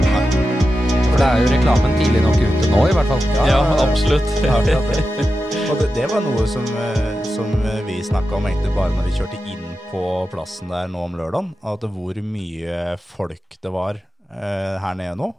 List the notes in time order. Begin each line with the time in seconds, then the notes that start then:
Already playing: B1 B2 F#3 B3 C#4 D#4 G#4
0.02 C#4 D#4, kick, shaker
0.19 D#5
0.24 D#4
0.31 F#3 C#4, shaker
0.42 B3
0.51 C#4
0.60 B1 F#3 B3, kick, shaker
0.89 shaker
1.03 shaker
1.18 B3, kick, shaker
1.47 F#3, shaker
1.61 A#3
1.76 D#2 G#3 D#4, kick, shaker
2.04 F#3, shaker
2.33 F#3, kick, shaker
2.62 shaker
2.91 G#1 G#3, kick, shaker
3.20 shaker
3.35 shaker
3.49 D#4, kick, shaker
3.77 G#3 B4, shaker
4.07 G#4, kick, shaker
4.36 G#3, shaker
4.65 G#3, kick, shaker
4.94 shaker
5.22 D#4, kick, shaker
5.51 G#3, shaker
5.66 shaker
5.80 G#4, kick, shaker
5.94 shaker
6.09 G#3, shaker
6.38 G#3, kick, shaker
6.66 shaker
6.95 D#4, kick, shaker
7.24 G#3, shaker
7.53 G#1 G#3, kick
7.62 G#4
7.71 B4
7.80 D#5
8.11 G#1 G#3, kick